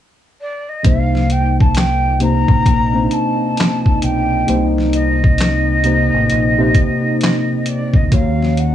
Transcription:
0.41 D5
0.69 D#5
0.83 C2 A#2 C3 A#3 D#4 C5 F5, kick, closed hi-hat
1.15 snare
1.30 G5, closed hi-hat
1.60 A5, kick
1.75 G5, snare, clap, closed hi-hat
2.20 C3 A#3 D#4 C5 A#5, closed hi-hat
2.48 A1, kick
2.66 A#1, kick, closed hi-hat
2.94 A#3 C4 D4 C5
3.01 D#4
3.11 A5, closed hi-hat
3.57 snare, clap, closed hi-hat
3.86 kick
4.02 B1 G5, closed hi-hat
4.47 C2 C3 A#3 C4 D#4 C5, closed hi-hat
4.78 snare
4.93 D#5, closed hi-hat
5.24 kick
5.38 snare, clap, closed hi-hat
5.84 C3 A#3 D#4 C5, closed hi-hat
6.14 A1
6.30 A#1, closed hi-hat
6.58 C3 A#3 D#4 C5
6.75 kick, closed hi-hat
7.21 snare, clap, closed hi-hat
7.66 D5, closed hi-hat
7.93 D2 D#5, kick
8.11 D#2 D#3 A#3 C#4 D#4 F#4 C#5 F5, kick, closed hi-hat
8.42 snare
8.57 F#5, closed hi-hat

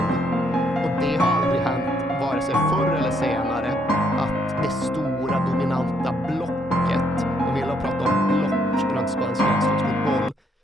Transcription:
Already playing: F1 F2 C6
0.09 C4 C5
0.32 A#3 F5
0.54 C4 G#5
0.76 F5
0.98 C4 C5
1.20 A#1 C#6
1.43 C#4 C#5
1.65 C4 F5
1.87 C#4 G#5
2.10 F5
2.32 C#4 C#5
2.53 D#1 D#2 C#6
2.78 C#4 C#5
3.00 C4 D#5
3.22 C#4 G5
3.44 D#4 D#5
3.67 C#4 C#5
3.89 G#1 G#2 C6
4.12 C4 C5
4.35 D#4 D#5
4.57 C2 C6
4.82 C4 C5
5.05 E5
5.28 F1 F2 C6
5.53 C4 C5
5.76 A#3 F5
6.00 C4 G#5
6.24 F5
6.48 C4 C5
6.71 F1 F2 C6
6.94 C4 C5
7.17 A#3 F5
7.39 C4 G#5
7.62 F5
7.84 C4 C5
8.05 G1 G2 C6
8.29 C4 C5
8.52 A#3 E5
8.73 C4 A#5
8.96 E5
9.18 C4 C5
9.39 G#1 G#2 C6
9.62 C4 C5
9.84 A#3 F5
10.06 C4 G#5

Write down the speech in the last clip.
Mm. Och det har aldrig hänt, vare sig förr eller senare, att det stora dominanta blocket, de gillar att prata om block runt spansk landslagsfotboll,